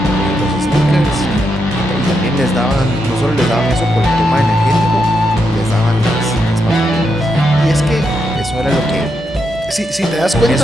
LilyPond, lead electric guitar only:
\new Staff \with { instrumentName = "Lead electric guitar" } { \time 4/4 \key b \minor \tempo 4 = 90 << { r1 | r1 | r2. e''4 | fis''8 fis''8 e''8 d''8 e''8 d''8 d''8 d''8 | } \\ { d'2 r2 | r4 b'16 e''16 fis''8 a''2 | r2 fis''16 d''16 b'16 e''16 fis''16 d''16 b'8 | r1 | } >> }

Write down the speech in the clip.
eh, los Snickers. Y, y también les daban, no solo les daban eso por el tema energético, les daban las, las papalinas. Y es que, Eso era lo que si, si te das con cuenta.